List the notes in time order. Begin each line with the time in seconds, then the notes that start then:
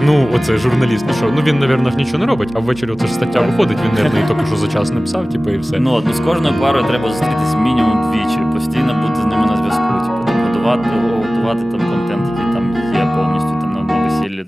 Already playing: C#2 F3 G#3 D#4 F4 C#5 F5
0.31 D#2 F3 G#3 D#4 F4
0.69 C2 F3 G#3 D#4 F4
1.06 C#2 C#3 F3 A#3 C4 C#4 F4 C5 A#5
1.65 A#3 C4 F4
1.85 F1
2.24 C#2
2.99 C2 F3 A#3 C4 F4
3.38 A#1 F3 A#3 C4 F4
3.76 C#2 F3 A#3 C4 F4
4.13 D#2 D#3 F#3 A#3 D#4 F4 F#4
4.17 F5
4.72 D#2 A#3 D#4 F4
4.92 F2
5.30 D#2
5.68 D#3
6.05 D#2 F#3 A#3 D#4 F4
6.45 F2 A#3 D#4 F4
6.64 F5 C#6
6.82 C#2 F#3 A#3 D#4 F4 C#5 A#5
7.02 A#4 F#5
7.19 D#2 D#3 A#3 D#4 F#4 A#4 F#5
7.60 D#2
7.78 D#3 A#3 D#4 F#4
8.17 A#3 D#4 F#4
8.36 D#2
8.75 D#3 A#3 D#4 F#4
9.12 D#2
9.32 A#3 D#4 F#4
9.69 A#3 D#4 F#4 G#5 F6
9.89 C2 F#5 D#6
10.08 C#5 A#5
10.25 C#2 C#3 F3 A#3 C#4 F4 G#4 A#4 F5
10.65 C#2
10.83 C#3 F3 A#3 F4 G#4
11.22 A#3 F4 G#4
11.41 C2
11.79 F3 A#3 F4 G#4
12.18 C#2
12.36 A#3 F4 G#4
12.57 C#2
12.75 A#3 F4 G#4
12.91 D#2 D#3 A#3 D#4 F#4 A#4 F#5
13.70 D#2
13.89 D#3 A#3 D#4 F#4